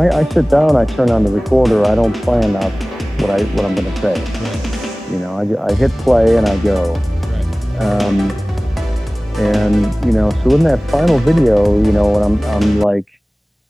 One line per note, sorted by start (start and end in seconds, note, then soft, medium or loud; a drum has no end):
0.00 0.87 D2 loud
0.00 1.06 D3 medium
0.00 2.58 G3 medium
0.00 1.06 A3 medium
0.00 1.06 C4 medium
0.00 1.06 G4 medium
0.00 riser medium
0.11 0.28 C4 loud
0.11 0.28 D4 medium
0.11 0.28 G4 medium
0.11 0.28 A4 medium
0.11 0.28 D5 loud
0.11 snare medium
0.11 open hi-hat medium
0.22 0.50 D4 medium
0.22 0.50 D5 medium
0.31 0.42 C4 loud
0.31 0.42 D4 medium
0.31 0.42 G4 medium
0.31 0.42 A4 medium
0.31 0.42 E5 loud
0.31 kick medium
0.31 snare medium
0.31 closed hi-hat medium
0.50 0.61 C4 medium
0.50 0.61 D4 medium
0.50 0.61 G4 medium
0.50 0.61 A4 medium
0.50 0.61 E5 medium
0.50 closed hi-hat medium
0.60 0.74 D4 medium
0.60 0.74 D5 medium
0.69 kick medium
0.69 closed hi-hat medium
0.80 1.06 C4 medium
0.80 1.01 D4 medium
0.80 1.06 D4 medium
0.80 1.06 G4 medium
0.80 1.06 A4 medium
0.80 1.01 D5 medium
0.80 1.06 D5 loud
0.88 1.36 E2 medium
0.88 snare medium
0.88 closed hi-hat medium
1.07 2.60 E3 medium
1.07 1.35 B3 medium
1.07 4.12 B3 medium
1.07 1.29 D4 medium
1.07 5.65 D4 medium
1.07 1.35 E4 medium
1.07 1.35 F#4 medium
1.07 2.60 F#4 medium
1.07 1.35 G4 medium
1.07 1.29 D5 loud
1.07 1.35 D5 loud
1.07 kick medium
1.07 snare medium
1.07 closed hi-hat medium
1.27 closed hi-hat medium
1.37 2.60 B1 medium
1.37 1.63 B3 medium
1.37 1.63 E4 medium
1.37 1.63 F#4 medium
1.37 1.63 G4 medium
1.37 1.63 D5 loud
1.46 kick loud
1.46 closed hi-hat medium
1.65 1.82 B3 loud
1.65 1.82 E4 medium
1.65 1.82 F#4 medium
1.65 1.82 G4 medium
1.65 1.82 D5 loud
1.65 snare medium
1.65 open hi-hat medium
1.84 1.96 B3 loud
1.84 1.96 E4 medium
1.84 1.96 F#4 medium
1.84 1.96 G4 medium
1.84 1.96 E5 loud
1.84 kick medium
1.84 snare medium
1.84 closed hi-hat medium
2.04 2.15 B3 medium
2.04 2.15 E4 medium
2.04 2.15 F#4 medium
2.04 2.15 G4 medium
2.04 2.26 G4 medium
2.04 2.15 E5 medium
2.04 2.26 G5 medium
2.04 closed hi-hat medium
2.14 snare medium
2.23 kick medium
2.23 closed hi-hat medium
2.34 2.59 B3 medium
2.34 2.59 E4 medium
2.34 2.59 F#4 medium
2.34 2.55 F#4 medium
2.34 2.59 G4 medium
2.34 2.59 D5 medium
2.34 2.55 F#5 medium
2.42 snare medium
2.42 closed hi-hat medium
2.61 3.95 A1 loud
2.61 4.14 C3 medium
2.61 4.14 A3 medium
2.61 2.89 C4 medium
2.61 2.83 E4 medium
2.61 4.14 G4 medium
2.61 2.89 G4 medium
2.61 2.89 A4 medium
2.61 2.89 B4 medium
2.61 2.89 D5 loud
2.61 2.83 E5 loud
2.61 kick loud
2.61 snare medium
2.61 closed hi-hat medium
2.81 snare medium
2.81 closed hi-hat medium
2.91 3.17 C4 medium
2.91 3.17 G4 medium
2.91 3.17 A4 medium
2.91 3.17 B4 medium
2.91 3.17 D5 loud
3.00 kick loud
3.00 snare medium
3.00 closed hi-hat medium
3.19 3.36 C4 loud
3.19 3.36 G4 medium
3.19 3.36 A4 medium
3.19 3.36 B4 medium
3.19 3.36 D5 loud
3.19 snare medium
3.19 open hi-hat medium
3.30 3.58 E4 medium
3.30 3.58 E5 medium
3.38 3.49 C4 loud
3.38 3.49 G4 medium
3.38 3.49 A4 medium
3.38 3.49 B4 loud
3.38 3.49 E5 loud
3.38 kick loud
3.38 snare medium
3.38 closed hi-hat medium
3.58 3.69 C4 medium
3.58 3.69 G4 medium
3.58 3.69 A4 medium
3.58 3.69 B4 medium
3.58 3.69 E5 medium
3.58 snare medium
3.58 closed hi-hat medium
3.68 3.82 E4 medium
3.68 3.82 E5 medium
3.77 kick medium
3.77 snare medium
3.77 closed hi-hat medium
3.87 4.13 C4 medium
3.87 4.09 E4 medium
3.87 4.13 G4 medium
3.87 4.13 A4 medium
3.87 4.13 B4 medium
3.87 4.13 D5 loud
3.87 4.09 E5 medium
3.96 4.44 C2 medium
3.96 snare medium
3.96 closed hi-hat medium
4.15 5.68 C3 medium
4.15 5.68 G3 medium
4.15 5.68 B3 medium
4.15 4.43 C4 loud
4.15 4.37 E4 medium
4.15 5.68 E4 medium
4.15 4.43 E4 medium
4.15 4.43 G4 medium
4.15 4.43 B4 medium
4.15 4.43 D5 loud
4.15 4.37 E5 loud
4.15 kick loud
4.15 snare medium
4.15 closed hi-hat medium
4.26 snare medium
4.34 snare loud
4.34 closed hi-hat medium
4.45 4.92 G1 medium
4.45 4.71 C4 medium
4.45 4.71 E4 medium
4.45 4.71 G4 medium
4.45 4.71 B4 medium
4.45 4.71 D5 loud
4.45 snare medium
4.54 kick loud
4.54 snare medium
4.54 closed hi-hat medium
4.64 snare medium
4.73 4.90 C4 loud
4.73 4.90 E4 medium
4.73 4.90 G4 medium
4.73 4.90 B4 medium
4.73 4.90 D5 loud
4.73 snare loud
4.73 open hi-hat medium
4.84 snare medium
5.69 7.03 D2 medium
5.69 5.96 C4 medium
5.69 5.91 D4 medium
5.69 5.96 D4 medium
5.69 5.96 G4 medium
5.69 5.96 A4 medium
5.69 5.91 D5 loud
5.69 5.96 D5 loud
5.69 kick loud
5.69 closed hi-hat medium
5.69 crash loud
5.69 sub drop medium
5.88 closed hi-hat medium
5.99 6.25 C4 medium
5.99 6.25 D4 medium
5.99 6.25 G4 medium
5.99 6.25 A4 medium
5.99 6.25 D5 loud
5.99 kick medium
5.99 closed hi-hat medium
6.08 closed hi-hat medium
6.27 6.43 C4 loud
6.27 6.43 D4 medium
6.27 6.43 G4 medium
6.27 6.43 A4 medium
6.27 6.43 D5 loud
6.27 open hi-hat medium
6.37 6.65 D4 medium
6.37 6.65 D5 medium
6.37 cross-stick medium
6.46 6.57 C4 loud
6.46 6.57 D4 medium
6.46 6.57 G4 medium
6.46 6.57 A4 loud
6.46 6.57 E5 loud
6.46 snare loud
6.46 closed hi-hat medium
6.65 6.76 C4 medium
6.65 6.76 D4 medium
6.65 6.76 G4 medium
6.65 6.76 A4 medium
6.65 6.76 E5 medium
6.65 closed hi-hat medium
6.76 6.90 D4 medium
6.76 6.90 D5 loud
6.76 closed hi-hat medium
6.85 closed hi-hat medium
6.95 7.21 C4 medium
6.95 7.21 D4 medium
6.95 7.17 D4 medium
6.95 7.21 G4 medium
6.95 7.21 A4 medium
6.95 7.21 D5 loud
6.95 7.17 D5 loud
6.95 kick loud
7.04 7.51 E2 medium
7.04 closed hi-hat medium
7.23 7.50 B3 medium
7.23 7.45 D4 medium
7.23 7.50 E4 medium
7.23 7.50 F#4 medium
7.23 7.50 G4 medium
7.23 7.45 D5 loud
7.23 7.50 D5 loud
7.23 kick loud
7.23 closed hi-hat medium
7.42 closed hi-hat medium
7.53 8.38 B1 medium
7.53 7.79 B3 medium
7.53 7.79 E4 medium
7.53 7.79 F#4 medium
7.53 7.79 G4 medium
7.53 7.79 D5 medium
7.53 kick medium
7.53 closed hi-hat medium
7.61 closed hi-hat medium
7.81 7.97 B3 loud
7.81 7.97 E4 medium
7.81 7.97 F#4 medium
7.81 7.97 G4 medium
7.81 7.97 D5 loud
7.81 open hi-hat medium
7.91 cross-stick medium
8.00 8.11 B3 loud
8.00 8.11 E4 medium
8.00 8.11 F#4 loud
8.00 8.11 G4 medium
8.00 8.11 E5 loud
8.00 snare loud
8.00 closed hi-hat medium
8.11 cross-stick medium
8.19 8.30 B3 medium
8.19 8.30 E4 medium
8.19 8.30 F#4 medium
8.19 8.41 G4 medium
8.19 8.30 G4 medium
8.19 8.30 E5 medium
8.19 8.41 G5 loud
8.19 closed hi-hat medium
8.30 cross-stick medium
8.30 closed hi-hat medium
8.38 8.56 G2 medium
8.38 closed hi-hat medium
8.49 8.75 B3 medium
8.49 8.75 E4 medium
8.49 8.70 F#4 medium
8.49 8.75 F#4 medium
8.49 8.75 G4 medium
8.49 8.75 D5 loud
8.49 8.70 F#5 loud
8.49 kick medium
8.58 8.75 D2 medium
8.58 kick loud
8.58 closed hi-hat medium
8.77 10.10 A1 loud
8.77 9.04 C4 loud
8.77 8.99 E4 medium
8.77 9.04 G4 medium
8.77 9.04 A4 medium
8.77 9.04 B4 medium
8.77 9.04 D5 loud
8.77 8.99 E5 loud
8.77 kick loud
8.77 closed hi-hat medium
8.96 closed hi-hat medium
9.07 9.32 C4 medium
9.07 9.32 G4 medium
9.07 9.32 A4 medium
9.07 9.32 B4 medium
9.07 9.32 D5 loud
9.07 kick medium
9.07 closed hi-hat medium
9.15 closed hi-hat medium
9.35 9.51 C4 loud
9.35 9.51 G4 medium
9.35 9.51 A4 loud
9.35 9.51 B4 medium
9.35 9.51 D5 loud
9.35 open hi-hat medium
9.45 9.73 E4 medium
9.45 9.73 E5 loud
9.45 cross-stick medium
9.54 9.65 C4 loud
9.54 9.65 G4 loud
9.54 9.65 A4 medium
9.54 9.65 B4 medium
9.54 9.65 E5 loud
9.54 snare loud
9.54 closed hi-hat medium
9.73 9.84 C4 medium
9.73 9.84 G4 medium
9.73 9.84 A4 medium
9.73 9.84 B4 medium
9.73 9.84 E5 medium
9.73 closed hi-hat medium
9.84 9.97 E4 medium
9.84 9.97 E5 medium
9.84 closed hi-hat medium
9.92 closed hi-hat medium
10.03 10.29 C4 medium
10.03 10.24 E4 medium
10.03 10.29 G4 medium
10.03 10.29 A4 medium
10.03 10.29 B4 medium
10.03 10.29 D5 loud
10.03 10.24 E5 medium
10.03 kick loud
10.11 10.59 C2 medium
10.11 closed hi-hat medium
10.31 10.58 C4 medium
10.31 10.53 E4 medium
10.31 10.58 E4 medium
10.31 10.58 G4 medium
10.31 10.58 B4 medium
10.31 10.58 D5 loud
10.31 10.53 E5 loud
10.31 kick loud
10.31 closed hi-hat medium
10.50 snare medium
10.50 closed hi-hat medium
10.61 11.45 G1 medium
10.61 10.86 C4 medium
10.61 10.86 E4 medium
10.61 10.86 G4 medium
10.61 10.86 B4 medium
10.61 10.86 D5 loud
10.61 kick medium
10.61 closed hi-hat medium
10.69 closed hi-hat medium
10.88 11.05 C4 loud
10.88 11.05 E4 medium
10.88 11.05 G4 medium
10.88 11.05 B4 medium
10.88 11.05 D5 loud
10.88 open hi-hat medium
10.99 cross-stick medium
11.08 11.19 C4 loud
11.08 11.19 E4 loud
11.08 11.19 G4 medium
11.08 11.19 B4 medium
11.08 11.19 E5 loud
11.08 snare loud
11.08 closed hi-hat medium
11.18 cross-stick medium
11.27 11.38 C4 medium
11.27 11.49 E4 medium
11.27 11.38 E4 medium
11.27 11.38 G4 medium
11.27 11.38 B4 medium
11.27 11.38 E5 medium
11.27 11.49 E5 medium
11.27 closed hi-hat medium
11.37 cross-stick medium
11.37 closed hi-hat medium
11.46 11.83 G1 loud
11.46 closed hi-hat medium
11.57 11.82 C4 medium
11.57 11.78 D4 medium
11.57 11.82 E4 medium
11.57 11.82 G4 medium
11.57 11.83 B4 medium
11.57 11.82 D5 medium
11.57 11.78 D5 medium
11.57 kick medium
11.65 kick loud
11.65 closed hi-hat medium
11.85 12.84 D2 loud
11.85 12.12 C4 loud
11.85 12.06 D4 medium
11.85 12.12 D4 medium
11.85 12.12 G4 medium
11.85 12.12 A4 medium
11.85 12.06 D5 loud
11.85 12.12 D5 loud
11.85 kick loud
11.85 closed hi-hat medium
11.85 ride medium
12.04 closed hi-hat medium
12.14 12.40 C4 medium
12.14 12.40 D4 medium
12.14 12.40 G4 medium
12.14 12.40 A4 medium
12.14 kick medium
12.14 closed hi-hat medium
12.23 closed hi-hat medium
12.42 12.59 C4 loud
12.42 12.59 D4 medium
12.42 12.59 G4 medium
12.42 12.59 A4 loud
12.42 12.59 D5 loud
12.42 open hi-hat medium
12.53 12.81 D4 medium
12.53 12.81 D5 loud
12.53 cross-stick medium
12.61 12.73 C4 loud
12.61 12.73 D4 loud
12.61 12.73 G4 medium
12.61 12.73 A4 medium
12.61 12.73 E5 loud
12.61 snare loud
12.61 closed hi-hat medium
12.61 ride soft